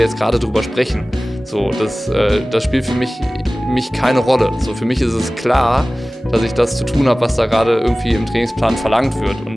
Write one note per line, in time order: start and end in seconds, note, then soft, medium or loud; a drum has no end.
0.00 0.26 A2 loud
0.00 1.11 F#3 medium
0.00 0.46 A3 medium
0.00 0.46 C#4 medium
0.00 1.11 C#4 medium
0.00 0.46 F#4 loud
0.00 1.11 A4 medium
0.00 0.92 A5 loud
0.32 0.65 C#2 medium
0.32 0.43 A5 medium
0.32 kick medium
0.32 closed hi-hat medium
0.45 0.55 G#5 medium
0.54 0.71 A3 medium
0.54 0.72 C#4 loud
0.54 0.72 F#4 loud
0.54 0.72 F#5 medium
0.54 snare loud
0.54 closed hi-hat loud
0.72 1.10 D#5 medium
0.90 0.99 D#2 medium
0.90 0.98 A3 medium
0.90 0.99 C#4 medium
0.90 0.99 F#4 medium
0.90 kick medium
0.90 closed hi-hat medium
1.00 1.10 A1 medium
1.12 1.41 B1 loud
1.12 3.44 D#3 medium
1.12 1.41 B3 medium
1.12 3.43 B3 medium
1.12 1.41 D#4 medium
1.12 1.41 F#4 medium
1.12 3.43 F#4 medium
1.12 2.34 C#5 loud
1.12 kick loud
1.12 snare loud
1.12 closed hi-hat medium
1.48 closed hi-hat medium
1.58 1.69 B1 medium
1.58 1.90 B3 medium
1.58 1.90 D#4 medium
1.58 1.91 F#4 medium
1.70 1.87 D#4 medium
1.70 1.88 F#4 medium
1.70 1.88 B4 medium
1.70 snare loud
1.70 closed hi-hat medium
1.89 muted fingered electric bass stroke soft
2.06 2.30 B1 medium
2.06 closed hi-hat medium
2.17 2.78 B3 medium
2.17 2.78 D#4 medium
2.17 2.78 G#4 medium
2.29 2.58 B2 loud
2.29 2.89 D#5 loud
2.29 kick medium
2.29 snare loud
2.29 closed hi-hat medium
2.64 2.97 F#1 medium
2.64 kick medium
2.64 closed hi-hat medium
2.87 3.04 D#4 medium
2.87 3.04 F#4 medium
2.87 3.04 B4 medium
2.87 snare loud
2.87 closed hi-hat loud
2.92 3.44 F#5 loud
3.22 3.32 G#1 loud
3.22 3.31 D#4 medium
3.22 3.31 F#4 medium
3.22 3.31 B4 medium
3.22 kick medium
3.22 closed hi-hat medium
3.33 3.43 G#1 medium
3.45 3.74 A1 loud
3.45 5.76 E3 medium
3.45 5.75 C#4 medium
3.45 3.73 C#4 medium
3.45 3.74 E4 medium
3.45 5.75 A4 medium
3.45 3.74 A4 medium
3.45 3.85 G#5 loud
3.45 kick loud
3.45 snare loud
3.45 closed hi-hat medium
3.80 closed hi-hat medium
3.84 5.57 A5 loud
3.91 4.01 A1 medium
3.91 4.23 C#4 medium
3.91 4.24 E4 medium
3.91 4.24 A4 medium
4.03 4.20 C#4 medium
4.03 4.20 E4 medium
4.03 4.21 A4 medium
4.03 snare loud
4.03 closed hi-hat medium
4.22 muted fingered electric bass stroke soft
4.38 4.57 A1 medium
4.38 closed hi-hat medium
4.50 4.55 C4 medium
4.50 5.11 E4 medium
4.50 5.12 A4 loud
4.50 snare soft
4.57 5.14 C#4 medium
4.61 4.90 A2 loud
4.61 kick medium
4.61 snare loud
4.61 closed hi-hat medium
4.96 5.30 E2 medium
4.96 kick loud
4.96 closed hi-hat medium
5.19 5.36 C#4 medium
5.19 5.36 E4 medium
5.19 5.37 A4 medium
5.19 snare loud
5.19 closed hi-hat loud
5.54 5.64 F#2 medium
5.54 5.63 C#4 medium
5.54 5.64 E4 medium
5.54 5.64 A4 medium
5.54 kick medium
5.54 closed hi-hat medium
5.67 5.78 A1 medium
5.78 6.06 B1 loud
5.78 8.08 D#3 medium
5.78 8.08 B3 medium
5.78 6.06 D#4 medium
5.78 8.08 F#4 medium
5.78 6.06 F#4 medium
5.78 6.06 B4 medium
5.78 6.97 C#5 loud
5.78 kick loud
5.78 snare loud
5.78 closed hi-hat medium
6.12 closed hi-hat medium
6.24 6.62 B1 medium
6.24 6.56 D#4 medium
6.24 6.56 F#4 medium
6.24 6.56 B4 medium
6.36 6.52 D#4 medium
6.36 6.53 F#4 medium
6.36 6.53 B4 medium
6.36 snare loud
6.36 closed hi-hat medium
6.71 6.90 B1 medium
6.71 closed hi-hat medium
6.82 7.43 D#4 medium
6.82 7.44 F#4 medium
6.82 7.44 B4 medium
6.94 7.31 B2 loud
6.94 7.53 D#5 loud
6.94 kick medium
6.94 snare loud
6.94 closed hi-hat medium
7.29 7.62 F#1 medium
7.29 kick medium
7.29 closed hi-hat medium
7.52 7.69 D#4 medium
7.52 7.69 F#4 medium
7.52 7.70 B4 medium
7.52 8.14 F#5 loud
7.52 snare loud
7.52 closed hi-hat loud
7.87 7.96 G#1 medium
7.87 7.96 D#4 medium
7.87 7.96 F#4 medium
7.87 7.96 B4 medium
7.87 kick medium
7.87 closed hi-hat medium
7.98 8.08 G#1 medium
8.09 8.39 A1 loud
8.09 9.55 F#3 medium
8.09 9.55 C#4 medium
8.09 8.38 C#4 medium
8.09 8.39 F#4 medium
8.09 9.55 A4 medium
8.09 8.39 A4 medium
8.09 8.46 G#5 loud
8.09 kick loud
8.09 snare loud
8.09 closed hi-hat medium
8.46 9.55 A5 loud
8.46 closed hi-hat medium
8.57 8.66 A1 loud
8.57 8.88 C#4 medium
8.57 8.88 F#4 medium
8.57 8.88 A4 medium
8.68 8.85 A3 medium
8.68 8.85 C#4 medium
8.68 8.85 F#4 medium
8.68 snare loud
8.68 closed hi-hat medium
8.87 muted fingered electric bass stroke soft
9.03 9.22 A1 medium
9.03 closed hi-hat medium
9.15 9.55 C#4 medium
9.15 9.55 F#4 medium
9.15 9.55 A4 loud
9.26 9.55 A2 loud
9.26 kick medium
9.26 snare loud
9.26 closed hi-hat medium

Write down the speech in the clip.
jetzt gerade drüber sprechen. So, das, äh, das spielt für mich, mich keine Rolle. So, für mich ist es klar, dass ich das zu tun habe, was da gerade irgendwie im Trainingsplan verlangt wird. Und